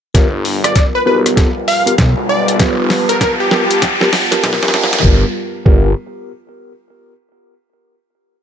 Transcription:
0.14 0.74 G1 medium
0.14 5.00 G3 medium
0.14 5.00 B3 medium
0.14 0.26 B3 medium
0.14 5.00 F4 medium
0.14 0.26 F4 medium
0.14 0.26 G4 medium
0.14 2.57 A#4 medium
0.14 0.26 A#4 loud
0.14 kick medium
0.14 snare soft
0.14 closed hi-hat medium
0.14 riser medium
0.45 open hi-hat medium
0.64 0.86 D5 medium
0.64 cross-stick medium
0.64 closed hi-hat medium
0.76 kick medium
0.76 snare medium
0.76 closed hi-hat medium
0.95 1.02 B4 medium
1.06 1.35 B1 medium
1.06 1.34 B3 medium
1.06 1.34 F4 medium
1.06 1.34 G4 medium
1.06 1.34 A#4 loud
1.06 1.19 B4 medium
1.26 cross-stick soft
1.26 closed hi-hat medium
1.36 1.48 B3 loud
1.36 1.48 F4 medium
1.36 1.48 G4 medium
1.36 1.48 A4 loud
1.36 kick medium
1.36 snare medium
1.36 closed hi-hat medium
1.68 1.95 F5 loud
1.68 open hi-hat medium
1.86 1.94 B3 medium
1.86 1.94 F4 medium
1.86 1.94 G4 medium
1.86 1.94 A#4 loud
1.86 closed hi-hat medium
1.98 2.15 B1 loud
1.98 kick medium
1.98 snare medium
1.98 closed hi-hat medium
2.17 2.57 B1 loud
2.29 2.56 D5 medium
2.48 closed hi-hat medium
2.59 2.88 F1 medium
2.59 3.49 B3 medium
2.59 3.49 F4 medium
2.59 3.49 G4 medium
2.59 3.49 B4 medium
2.59 5.02 A5 medium
2.59 kick loud
2.59 snare medium
2.59 closed hi-hat medium
2.90 snare medium
2.90 open hi-hat medium
3.09 3.17 A#4 medium
3.09 closed hi-hat medium
3.21 3.33 A#4 medium
3.21 kick loud
3.21 snare medium
3.21 closed hi-hat medium
3.40 4.24 G4 medium
3.51 3.63 B3 medium
3.51 3.63 F4 medium
3.51 3.63 G4 medium
3.51 3.63 A#4 medium
3.51 snare medium
3.71 closed hi-hat medium
3.82 kick loud
3.82 snare medium
3.82 closed hi-hat medium
4.01 4.08 B3 medium
4.01 4.08 F4 medium
4.01 4.08 G4 medium
4.01 4.08 A#4 medium
4.01 snare medium
4.13 snare loud
4.13 open hi-hat medium
4.31 5.02 B3 loud
4.31 5.02 F4 medium
4.31 5.02 G4 medium
4.31 5.02 A#4 loud
4.31 snare medium
4.31 closed hi-hat medium
4.43 4.60 B1 loud
4.43 kick loud
4.43 snare loud
4.43 closed hi-hat medium
4.53 snare medium
4.62 5.03 F1 loud
4.62 snare medium
4.68 snare medium
4.74 snare loud
4.84 snare medium
4.93 snare medium
4.93 closed hi-hat medium
4.99 snare loud
5.04 5.25 G1 loud
5.04 5.33 G3 medium
5.04 5.25 B3 medium
5.04 5.33 F4 medium
5.04 5.25 F4 medium
5.04 5.25 G4 medium
5.04 5.33 A#4 medium
5.04 5.25 A#4 loud
5.04 5.33 B4 medium
5.04 kick loud
5.66 5.94 G1 medium
5.66 5.90 B3 medium
5.66 5.90 F4 medium
5.66 5.90 G4 medium
5.66 5.90 A#4 loud
5.66 kick loud

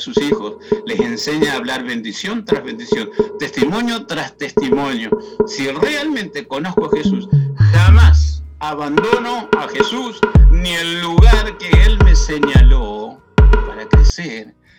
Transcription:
0.17 cross-stick medium
0.32 cross-stick medium
0.72 cross-stick medium
0.99 cross-stick medium
1.42 cross-stick medium
2.52 cross-stick medium
2.92 cross-stick medium
3.19 cross-stick medium
3.62 cross-stick medium
4.57 cross-stick medium
4.72 cross-stick medium
5.12 cross-stick medium
5.40 cross-stick medium
5.83 cross-stick medium
6.77 cross-stick medium
6.93 cross-stick medium
7.05 high tom medium
7.33 mid tom medium
7.60 mid tom medium
7.75 mid tom medium
7.88 floor tom medium
8.03 floor tom medium
8.97 cross-stick medium
9.13 cross-stick medium
9.53 cross-stick medium
9.80 cross-stick medium
10.23 cross-stick medium
10.35 kick loud
11.18 kick medium
11.33 cross-stick medium
11.73 kick medium
11.73 cross-stick medium
12.00 kick medium
12.00 cross-stick medium
12.43 cross-stick medium
12.55 kick loud
13.38 kick medium
13.38 cross-stick medium
13.53 cross-stick medium
13.93 kick medium
13.93 cross-stick medium

